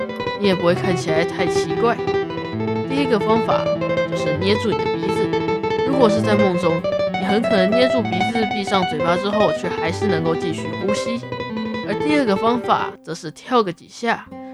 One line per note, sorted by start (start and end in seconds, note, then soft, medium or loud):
0.01 0.34 G3 soft
0.09 0.18 B4 medium
0.20 0.25 B4 medium
0.27 0.35 B4 medium
0.35 0.64 G3 medium
0.44 0.51 B4 medium
0.52 0.58 B4 medium
0.60 0.67 B4 medium
0.69 0.99 C3 medium
0.76 0.83 F#4 medium
0.84 0.89 F#4 medium
0.91 0.99 F#4 medium
1.00 1.29 E3 medium
1.08 1.15 G4 medium
1.16 1.22 G4 medium
1.23 1.30 G4 medium
1.30 1.62 E3 soft
1.39 1.46 G4 medium
1.47 1.54 G4 medium
1.56 1.62 G4 medium
1.63 1.91 E3 medium
1.70 1.75 G4 medium
1.77 1.84 G4 medium
1.85 1.92 G4 medium
1.93 2.21 E3 soft
1.99 2.06 G4 medium
2.07 2.13 G4 medium
2.14 2.22 G4 medium
2.22 2.50 E3 medium
2.30 2.36 B4 medium
2.37 2.43 B4 medium
2.45 2.53 B4 medium
2.52 2.82 A2 medium
2.60 2.66 A4 medium
2.67 2.74 A4 medium
2.76 2.83 A4 medium
2.84 3.12 E3 soft
2.90 2.96 A4 medium
2.97 3.04 A4 medium
3.05 3.13 A4 medium
3.13 3.43 E3 soft
3.21 3.28 A4 medium
3.29 3.35 A4 medium
3.36 3.43 A4 medium
3.44 3.74 E3 medium
3.51 3.58 D5 medium
3.59 3.65 D5 medium
3.66 3.73 D5 medium
3.75 4.04 E3 medium
3.81 3.88 C5 medium
3.89 3.96 C5 medium
3.97 4.04 C5 medium
4.05 4.32 E3 medium
4.12 4.18 C5 medium
4.20 4.25 C5 medium
4.26 4.34 C5 medium
4.35 4.63 G2 medium
4.41 4.48 B4 medium
4.49 4.54 B4 medium
4.55 4.63 B4 loud
4.65 4.92 E3 soft
4.72 4.78 A4 medium
4.79 4.84 A4 medium
4.86 4.93 A4 medium
4.94 5.23 E3 soft
5.03 5.07 A4 medium
5.09 5.15 A4 medium
5.16 5.24 A4 loud
5.24 5.55 E3 medium
5.33 5.39 A4 medium
5.40 5.47 A4 medium
5.48 5.55 A4 medium
5.56 5.85 E3 soft
5.63 5.69 A4 medium
5.70 5.77 A4 loud
5.79 5.86 A4 loud
5.86 6.14 E3 medium
5.93 5.99 D5 medium
6.01 6.08 D5 medium
6.09 6.16 D5 medium
6.16 6.46 A2 medium
6.24 6.30 C5 medium
6.31 6.38 C5 medium
6.39 6.47 C5 loud
6.47 6.77 F#3 medium
6.54 6.62 C5 medium
6.63 6.68 C5 medium
6.70 6.77 C5 medium
6.78 7.06 F#3 medium
6.84 6.91 D5 medium
6.92 6.98 D5 medium
6.99 7.07 D5 medium
7.07 7.36 F#3 medium
7.14 7.21 F#5 medium
7.22 7.28 F#5 medium
7.29 7.37 F#5 medium
7.37 7.64 F#3 soft
7.44 7.49 E5 medium
7.51 7.56 E5 loud
7.58 7.66 E5 loud
7.66 7.94 F#3 medium
7.72 7.81 E5 medium
7.82 7.89 E5 medium
7.90 7.98 E5 medium
7.97 8.28 A2 medium
8.05 8.11 F#5 medium
8.12 8.19 F#5 medium
8.21 8.29 F#5 loud
8.29 8.59 B3 medium
8.35 8.41 F#5 medium
8.42 8.50 F#5 medium
8.51 8.60 F#5 loud
8.60 8.90 B3 soft
8.67 8.73 F#5 medium
8.74 8.81 F#5 medium
8.82 8.91 F#5 medium
8.91 9.23 B3 soft
9.00 9.07 C5 medium
9.08 9.15 C5 medium
9.16 9.23 C5 medium
9.24 9.55 B3 soft
9.33 9.39 D#5 medium
9.40 9.47 D#5 medium
9.48 9.55 D#5 medium
9.56 9.84 B3 soft
9.64 9.70 A4 medium
9.71 9.76 A4 medium
9.78 9.85 A4 medium
9.86 10.17 G2 medium
9.93 10.00 G4 medium
10.02 10.08 G4 medium
10.09 10.17 G4 medium
10.18 10.47 B3 soft
10.26 10.34 G4 medium
10.35 10.41 G4 medium
10.42 10.50 G4 medium
10.50 10.81 A2 medium
10.58 10.64 B4 medium
10.65 10.72 B4 medium
10.73 10.81 B4 medium
10.81 11.11 G3 soft
10.88 10.96 C5 medium
10.97 11.05 C5 medium
11.06 11.14 C5 medium
11.15 11.47 B2 medium
11.23 11.31 B4 medium
11.32 11.39 B4 medium
11.40 11.48 B4 medium
11.50 11.80 A3 soft
11.57 11.64 B4 medium
11.65 11.73 B4 medium
11.74 11.83 B4 medium
11.83 12.17 E3 soft
11.92 11.99 A4 medium
12.00 12.08 A4 medium
12.09 12.18 A4 medium
12.18 12.53 G3 soft
12.27 12.35 A4 medium
12.36 12.44 A4 medium
12.47 12.54 A4 medium
12.54 12.87 G3 soft
12.64 12.70 G4 soft
12.71 12.79 G4 soft
12.80 12.88 G4 soft
12.89 12.96 G3 soft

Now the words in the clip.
你也不会看起来太奇怪。第一个方法就是捏住你的鼻子。如果是在梦中，你很可能捏住鼻子，闭上嘴巴之后，却还是能够继续呼吸。而第二个方法则是跳个几下。